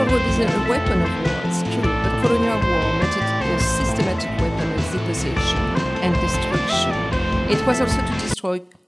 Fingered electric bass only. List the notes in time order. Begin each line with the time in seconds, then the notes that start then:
0.09 F2
0.37 F3
0.57 C2
0.76 F2
0.95 F2
1.25 C2
1.44 F3
1.65 A2
1.84 A1
2.14 A2
2.33 E2
2.53 A1
2.73 A1
3.02 E2
3.21 A2
3.40 C2
3.60 A1
3.88 A2
4.08 E2
4.28 A1
4.48 A1
4.77 E2
4.96 A2
5.16 C2
5.37 F1
5.65 F2
5.84 C2
6.04 F1
6.24 F1
6.53 C2
6.73 F2
6.93 A1
7.13 F1
7.41 F2
7.62 C2
7.81 F1
8.00 F1
8.29 C2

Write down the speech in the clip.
always been a weapon of war, it's true, but colonial war made it a systematic weapon of deportation and destruction. It was also to destroy